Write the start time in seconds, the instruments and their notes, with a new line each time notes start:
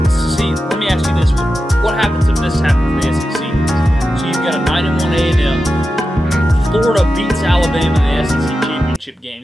Already playing: fretless electric bass D#2, analog synth pad C#3 F4 C5, santur A#3 C#4 F4 A#4, singing bowl F5
0.05 santur D#4, kick, shaker
0.38 fretless electric bass D#2, santur A#3, shaker
0.56 shaker
0.71 santur D#4, cross-stick, shaker
0.89 fretless electric bass D#2, shaker
1.04 santur C#4, frame drum, shaker
1.22 kick, shaker
1.37 fretless electric bass A#1, santur F4, shaker
1.55 shaker
1.70 santur A#4, kick, shaker
1.88 shaker
2.03 fretless electric bass D#2, santur D#4, cross-stick, shaker
2.21 kick, shaker
2.36 santur A#3, shaker
2.54 fretless electric bass D#2, shaker
2.69 analog synth pad F#3 G#3, cello C#4, santur D#4, kick, shaker
3.02 fretless electric bass D#2, santur D#4, shaker
3.20 shaker
3.35 cello A#3, santur D#4, cross-stick, shaker
3.53 fretless electric bass D#2
3.68 santur C#4, frame drum, shaker
3.86 kick, shaker
4.01 fretless electric bass A#1, cello C4, santur F#4, shaker
4.19 shaker
4.34 santur A#4, shaker
4.52 shaker
4.66 fretless electric bass D#2, cello C#4, santur D#4, cross-stick, shaker
5.00 santur D#4, cello F4, shaker
5.18 fretless electric bass D#2, shaker
5.33 santur D#4, kick, shaker
5.65 fretless electric bass D#2, santur C#4, shaker
5.84 shaker
5.98 santur F#4, cross-stick, shaker
6.17 fretless electric bass D#2
6.32 santur A#4, frame drum, shaker
6.50 kick, shaker
6.64 fretless electric bass A#1, santur D#4, shaker
6.83 shaker
6.97 cello C#4, santur D#4, kick, shaker
7.15 shaker
7.30 fretless electric bass D#2, santur D#4, cross-stick, shaker
7.49 kick
7.63 santur C#4, shaker
7.82 fretless electric bass D#2, shaker
7.96 analog synth pad C3 G#3 F#4, cello A#3, santur F#4, kick, shaker
8.29 fretless electric bass D#2, cello C4, santur A#4, shaker
8.47 shaker
8.62 santur D#4, cross-stick, shaker
8.81 fretless electric bass D#2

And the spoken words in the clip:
See, let me ask you this: what, what happens if this happens in the SEC? So you've got a nine and one A and M. Mhm. Florida beats Alabama in the SEC championship game.